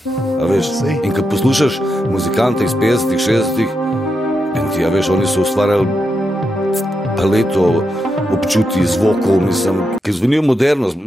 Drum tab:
T2 |-o----o----o----|o----o----o----o|----o----o----o-|---o----o----o--|

T2 |-o----o----o----|